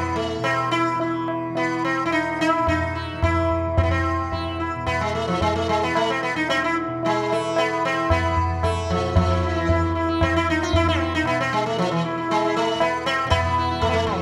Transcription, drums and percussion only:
0.44 tabla na medium
1.00 tabla tin medium
1.28 tabla na medium
1.55 tabla tin medium
2.11 tabla na medium
2.39 tabla na medium
2.67 tabla na medium
2.67 tabla ge medium
3.23 tabla na medium
3.23 tabla ge medium
3.50 tabla ge medium
3.78 tabla tin loud
3.78 tabla ge loud
4.32 tabla tin medium
4.32 tabla ge medium
4.87 tabla na medium
4.87 tabla ge medium
5.41 tabla tin medium
5.41 tabla ge medium
5.68 tabla na medium
5.95 tabla na medium
6.49 tabla tin medium
7.03 tabla tin medium
7.30 tabla na medium
7.56 tabla na medium
8.10 tabla na medium
8.10 tabla ge medium
8.37 tabla ge medium
8.63 tabla na medium
8.63 tabla ge medium
8.90 tabla ge soft
9.16 tabla tin loud
9.16 tabla ge loud
9.69 tabla tin medium
9.69 tabla ge medium
10.21 tabla na medium
10.21 tabla ge medium
10.73 tabla tin medium
10.73 tabla ge medium
11.26 tabla na medium
11.78 tabla tin medium
12.29 tabla tin medium
12.80 tabla na medium
13.31 tabla na medium
13.31 tabla ge medium
13.82 tabla na medium
13.82 tabla ge medium
14.08 tabla ge medium

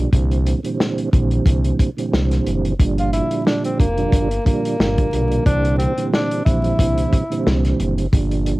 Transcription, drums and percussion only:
0.13 kick loud
0.13 closed hi-hat medium
0.31 closed hi-hat medium
0.46 closed hi-hat medium
0.64 closed hi-hat medium
0.80 snare loud
0.98 closed hi-hat medium
1.13 kick loud
1.13 closed hi-hat medium
1.31 closed hi-hat soft
1.46 kick loud
1.46 closed hi-hat loud
1.64 closed hi-hat medium
1.79 kick medium
1.79 closed hi-hat medium
1.98 closed hi-hat medium
2.14 snare loud
2.31 snare soft
2.31 closed hi-hat medium
2.46 closed hi-hat medium
2.65 closed hi-hat medium
2.79 kick loud
2.79 closed hi-hat medium
2.98 closed hi-hat medium
3.13 closed hi-hat medium
3.31 closed hi-hat medium
3.47 snare loud
3.65 closed hi-hat medium
3.80 kick loud
3.80 closed hi-hat medium
3.98 closed hi-hat soft
4.12 kick loud
4.12 closed hi-hat loud
4.31 closed hi-hat medium
4.46 kick medium
4.46 closed hi-hat medium
4.65 closed hi-hat medium
4.80 snare loud
4.98 kick medium
4.98 closed hi-hat soft
5.13 closed hi-hat medium
5.32 closed hi-hat medium
5.46 kick loud
5.46 closed hi-hat medium
5.65 closed hi-hat medium
5.80 closed hi-hat medium
5.98 closed hi-hat medium
6.13 snare loud
6.31 closed hi-hat medium
6.46 kick loud
6.46 closed hi-hat medium
6.64 closed hi-hat soft
6.79 kick loud
6.79 closed hi-hat medium
6.98 closed hi-hat medium
7.13 kick medium
7.13 closed hi-hat medium
7.32 closed hi-hat medium
7.47 snare loud
7.65 snare soft
7.65 closed hi-hat medium
7.80 closed hi-hat medium
7.98 closed hi-hat medium
8.13 kick loud
8.13 closed hi-hat medium
8.31 closed hi-hat soft
8.46 closed hi-hat medium

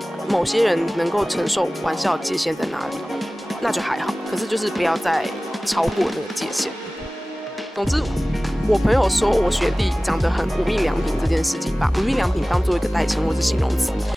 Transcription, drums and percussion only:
0.01 closed hi-hat medium
0.01 shaker medium
0.19 shaker soft
0.30 kick medium
0.30 snare medium
0.30 closed hi-hat medium
0.30 shaker medium
0.48 closed hi-hat medium
0.48 shaker soft
0.59 closed hi-hat medium
0.59 shaker medium
0.77 shaker soft
0.88 kick medium
0.88 snare medium
0.88 closed hi-hat medium
0.88 shaker soft
1.06 closed hi-hat medium
1.06 shaker soft
1.18 shaker medium
1.36 shaker soft
1.46 kick loud
1.46 snare medium
1.46 closed hi-hat medium
1.46 shaker soft
1.64 shaker soft
1.75 closed hi-hat medium
1.75 shaker medium
1.93 closed hi-hat soft
1.93 shaker soft
2.04 kick medium
2.04 snare medium
2.04 closed hi-hat medium
2.04 shaker medium
2.22 closed hi-hat soft
2.22 shaker soft
2.34 closed hi-hat medium
2.34 shaker loud
2.51 shaker soft
2.63 kick medium
2.63 snare medium
2.63 closed hi-hat medium
2.63 shaker soft
2.80 closed hi-hat medium
2.80 shaker soft
2.92 closed hi-hat medium
2.92 shaker loud
3.09 shaker soft
3.21 kick medium
3.21 snare medium
3.21 closed hi-hat medium
3.21 shaker medium
3.39 closed hi-hat medium
3.39 shaker soft
3.50 snare medium
3.50 shaker medium
3.67 shaker soft
3.79 kick loud
3.79 snare medium
3.79 closed hi-hat medium
3.79 shaker soft
3.97 shaker soft
4.08 snare medium
4.08 closed hi-hat medium
4.08 shaker medium
4.26 closed hi-hat soft
4.26 shaker soft
4.38 kick medium
4.38 snare medium
4.38 closed hi-hat medium
4.38 shaker medium
4.55 closed hi-hat soft
4.55 shaker soft
4.67 closed hi-hat medium
4.67 shaker loud
4.75 snare medium
4.84 shaker soft
4.96 kick loud
4.96 snare medium
4.96 closed hi-hat medium
4.96 shaker medium
5.13 closed hi-hat medium
5.13 shaker soft
5.25 snare medium
5.25 closed hi-hat medium
5.25 shaker medium
5.42 shaker soft
5.54 kick loud
5.54 snare medium
5.54 closed hi-hat medium
5.54 shaker medium
5.63 snare medium
5.72 snare medium
5.72 closed hi-hat medium
5.72 shaker soft
5.78 snare soft
5.83 snare soft
5.83 shaker medium
5.88 snare soft
5.92 snare medium
5.97 snare medium
6.01 snare medium
6.01 shaker soft
6.04 snare medium
6.07 snare medium
6.10 snare medium
6.12 kick loud
6.12 snare loud
6.12 closed hi-hat medium
6.12 shaker medium
6.30 snare medium
6.30 shaker soft
6.41 snare loud
6.41 closed hi-hat medium
6.41 shaker medium
6.50 closed hi-hat medium
6.59 snare medium
6.59 closed hi-hat soft
6.59 shaker soft
6.65 closed hi-hat soft
7.47 high tom soft
7.58 snare medium
7.76 mid tom medium
7.87 kick loud
7.87 closed hi-hat medium
7.87 crash loud
7.87 shaker medium
8.05 closed hi-hat medium
8.05 shaker soft
8.16 shaker medium
8.34 snare soft
8.34 shaker soft
8.45 clap loud
8.45 closed hi-hat medium
8.45 shaker medium
8.63 shaker soft
8.75 closed hi-hat medium
8.75 shaker medium
8.92 kick loud
8.92 snare soft
8.92 closed hi-hat soft
8.92 shaker soft
9.03 closed hi-hat medium
9.03 shaker soft
9.21 closed hi-hat soft
9.21 shaker soft
9.33 closed hi-hat medium
9.33 shaker medium
9.51 shaker soft
9.62 clap loud
9.62 closed hi-hat medium
9.62 shaker medium
9.79 kick loud
9.79 closed hi-hat medium
9.79 shaker soft
9.91 closed hi-hat medium
9.91 shaker medium
10.09 shaker soft
10.20 kick loud
10.20 closed hi-hat medium
10.20 shaker medium
10.38 closed hi-hat medium
10.38 shaker soft
10.49 shaker medium
10.67 snare soft
10.67 shaker soft
10.79 clap loud
10.79 closed hi-hat medium
10.79 shaker medium
10.96 shaker soft
11.08 closed hi-hat medium
11.08 shaker loud
11.25 kick loud
11.25 closed hi-hat soft
11.25 shaker soft
11.37 closed hi-hat medium
11.37 shaker medium
11.55 closed hi-hat soft
11.55 shaker soft
11.66 closed hi-hat medium
11.66 shaker medium
11.84 kick loud
11.84 shaker soft
11.95 clap loud
11.95 closed hi-hat medium
11.95 shaker medium
12.13 clap soft
12.13 closed hi-hat medium
12.13 shaker soft
12.15 clap soft
12.19 clap soft
12.21 clap soft
12.23 kick medium
12.23 clap soft
12.23 closed hi-hat medium
12.23 shaker loud
12.42 snare soft
12.42 shaker soft
12.53 kick loud
12.53 closed hi-hat medium
12.53 shaker medium
12.71 closed hi-hat medium
12.71 shaker soft
12.82 shaker medium
13.00 snare soft
13.00 shaker soft
13.12 clap loud
13.12 closed hi-hat medium
13.12 shaker medium
13.30 shaker soft
13.41 closed hi-hat medium
13.41 shaker medium
13.58 kick loud
13.58 snare soft
13.58 closed hi-hat soft
13.58 shaker soft
13.70 closed hi-hat medium
13.70 shaker medium
13.88 closed hi-hat soft
13.88 shaker soft
13.99 closed hi-hat soft
13.99 shaker loud
14.02 closed hi-hat soft
14.05 closed hi-hat soft
14.08 closed hi-hat soft
14.08 closed hi-hat medium

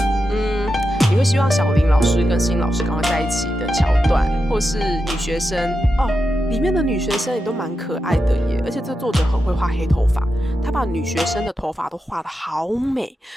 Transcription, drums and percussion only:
1.01 clap loud
1.01 closed hi-hat medium
1.52 closed hi-hat medium
1.77 kick medium
2.02 closed hi-hat medium
2.80 cross-stick medium
3.04 clap loud
3.04 closed hi-hat medium
3.80 kick loud
4.06 kick loud
5.09 clap loud
5.83 kick medium
7.12 clap loud
8.13 kick loud
9.15 clap loud
9.90 kick medium
11.19 clap loud

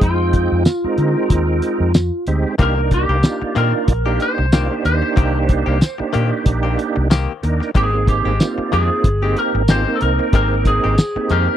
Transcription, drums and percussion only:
0.01 kick loud
0.01 closed hi-hat medium
0.33 kick medium
0.33 closed hi-hat medium
0.65 snare loud
0.65 closed hi-hat medium
0.65 tambourine loud
0.98 closed hi-hat medium
1.30 kick medium
1.30 closed hi-hat medium
1.62 closed hi-hat medium
1.94 snare loud
1.94 closed hi-hat medium
1.94 tambourine loud
2.27 closed hi-hat medium
2.59 kick loud
2.59 closed hi-hat medium
2.91 kick medium
2.91 closed hi-hat medium
3.23 snare loud
3.23 closed hi-hat medium
3.23 tambourine medium
3.56 closed hi-hat medium
3.88 kick medium
3.88 closed hi-hat medium
4.20 closed hi-hat medium
4.52 snare medium
4.52 closed hi-hat medium
4.52 tambourine loud
4.85 closed hi-hat medium
5.17 kick loud
5.17 closed hi-hat medium
5.49 kick medium
5.49 closed hi-hat medium
5.81 snare medium
5.81 closed hi-hat medium
5.81 tambourine medium
6.14 closed hi-hat medium
6.46 kick medium
6.46 closed hi-hat medium
6.79 closed hi-hat medium
7.11 snare loud
7.11 closed hi-hat medium
7.11 tambourine loud
7.43 closed hi-hat medium
7.62 snare soft
7.75 kick loud
7.75 closed hi-hat medium
8.08 kick medium
8.08 closed hi-hat medium
8.40 snare medium
8.40 closed hi-hat medium
8.40 tambourine loud
8.73 closed hi-hat medium
9.04 kick medium
9.04 closed hi-hat medium
9.37 closed hi-hat medium
9.68 snare loud
9.68 closed hi-hat medium
9.68 tambourine loud
10.01 closed hi-hat medium
10.33 kick loud
10.33 closed hi-hat medium
10.65 kick medium
10.65 closed hi-hat medium
10.98 snare loud
10.98 closed hi-hat medium
10.98 tambourine loud
11.29 closed hi-hat medium

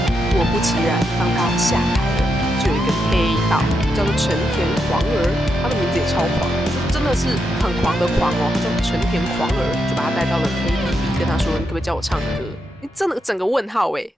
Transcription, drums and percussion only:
0.08 kick loud
0.08 open hi-hat medium
0.31 kick medium
0.55 open hi-hat medium
1.02 snare loud
1.02 open hi-hat medium
1.37 snare soft
1.49 open hi-hat medium
1.95 kick loud
1.95 open hi-hat medium
2.19 kick medium
2.42 open hi-hat medium
2.65 kick medium
2.89 snare loud
2.89 open hi-hat medium
3.12 kick medium
3.37 open hi-hat medium
3.60 high tom medium
3.71 floor tom loud
3.83 kick loud
3.83 ride medium
4.07 ride medium
4.31 ride medium
4.53 ride medium
4.77 snare loud
4.77 ride medium
5.01 kick medium
5.01 ride medium
5.24 kick medium
5.24 ride medium
5.48 kick loud
5.48 ride medium
5.71 ride medium
5.95 ride medium
6.19 ride medium
6.43 ride medium
6.66 snare loud
6.66 ride medium
6.89 kick medium
6.89 ride medium
7.13 kick medium
7.13 ride medium
7.37 ride medium
7.61 kick medium
7.61 ride medium
7.84 ride medium
8.08 ride medium
8.31 ride soft
8.55 snare loud
8.55 ride medium
8.79 kick medium
8.79 ride medium
9.02 kick medium
9.02 ride medium
9.26 ride medium
9.49 kick medium
9.49 ride medium
9.73 ride medium
9.97 ride medium
10.21 ride medium
10.45 snare medium
10.45 ride medium
10.68 kick medium
10.68 ride medium
10.92 kick medium
10.92 snare medium
11.04 high tom medium
11.16 mid tom medium
11.28 floor tom medium
11.40 kick medium
11.40 snare medium
12.11 kick loud
12.11 crash medium

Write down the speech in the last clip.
果不其然，当他下台了，就有一个黑道叫做成田狂儿。他的名字也超狂，这真的是很狂的狂哦。他叫成田狂儿，就把他带到了 KTV，跟他说：“你可不可以教我唱歌？”你真的整个问号诶。